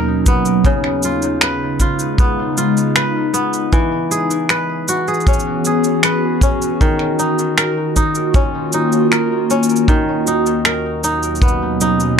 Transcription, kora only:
Already playing: B3 D#4 A#4
0.28 B3
0.66 C#3
1.05 F4
1.43 B4
1.81 F4
2.19 B3
2.58 F4
2.96 B4
3.34 B3
3.73 E3
4.11 G#4
4.50 B4
4.89 F#4
5.08 G#4
5.28 C#4
5.67 G#4
6.05 B4
6.43 C#4
6.81 D#3
7.19 D#4
7.58 A#4
7.96 D#4
8.35 C#4
8.74 D#4
9.12 A#4
9.51 C#4
9.88 D#3
10.28 D#4
10.66 A#4
11.04 D#4
11.42 B3
11.81 D#4

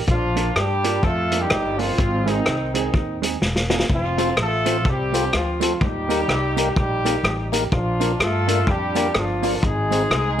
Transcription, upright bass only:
0.07 A#1
0.56 G2
1.03 F2
1.51 G1
1.98 G#1
2.46 C2
2.93 D#2
3.42 E1
3.89 F1
4.37 A1
4.85 C2
5.33 D2
5.81 D#2
6.28 C2
6.76 A#1
7.23 A1
7.72 A#1
8.19 G2
8.67 F2
9.15 G1
9.63 G#1
10.10 C2

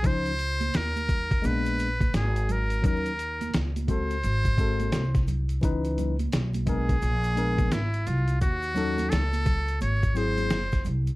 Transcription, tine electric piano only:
0.03 F3 C#4 D#4 C5
1.42 G#3 A#3 B3 D4
2.82 F#3 C#4 D#4 A#4
3.87 G#3 C4 F#4 A4
4.57 G#3 C4 F#4 A4
5.61 E3 C#4 D#4 B4
6.66 G#3 B3 D4 A#4
7.35 G#3 B3 D4 A#4
8.74 F#3 C#4 D#4 A4
10.14 F#3 C4 E4 G#4

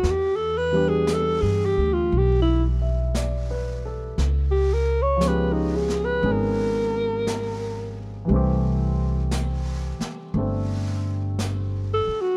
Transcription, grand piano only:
0.71 E3 G3 B3 D4
0.76 G4
2.82 E5
3.17 D5
3.51 B4
3.85 A4
5.17 F3 G#3
5.22 B3 C#4
5.28 G4
6.22 B3 C#4 D#4 G#4
8.25 E3 G3
8.31 A3 C4
8.36 G4
10.35 A3 C4 D4 A4

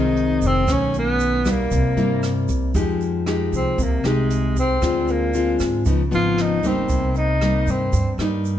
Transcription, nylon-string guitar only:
Already playing: C3 D#3 G#3 C4
0.68 B2 D#3 A3 C#4
1.45 G3 A#3 E4
1.72 C3
1.97 G3 A#3 E4
2.75 F3 G#3 D#4 G4
3.26 G#3 D#4 G4
3.79 C3
4.04 G#3 D#4 G4
4.82 D3 G#3 C4 F4
5.34 G#3 C4 F4
5.86 C#3 F3 B3 D#4
6.11 F3 B3 D#4
6.63 G3 A#3 D#4
6.90 C3
7.42 G3 A#3 D#4
7.94 G2
8.20 G3 A#3 D#4

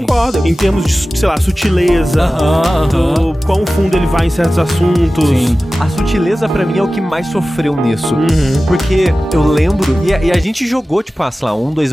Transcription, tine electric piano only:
0.34 A#3 D4 D#4 G4
0.59 D#4 G4
0.72 A#3 D4 D#4 F4
1.88 A#3 D4 D#4 F4
2.39 A#3 D4 D#4 G4
3.67 A#3 D4 D#4 A#4 D#5
3.93 A#3 D#4 F4 G#4 A#5
4.44 A#3 D#4 F4 G#4
4.70 F4 G#4
4.82 A#3 D#4 F4 G#4
5.98 A#3 D#4 F4 G#4
6.49 A#3 D#4 F4 G#4
7.77 A#3 D#4 F4 G#4
8.03 A#3 D#4 F4 G#4
8.54 D#4 G4
8.67 A#3 D4 D#4 G4
8.93 D#4 G4
9.06 A#3 D4 D#4 G4

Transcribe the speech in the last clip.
Concordo. Em termos de, sei lá, sutileza, Aham, aham. Do quão fundo ele vai em certos assuntos. Sim. A sutileza pra mim é o que mais sofreu nisso. Uhum. Porque eu lembro, e a, e a gente jogou, tipo, ah, sei lá, um, dois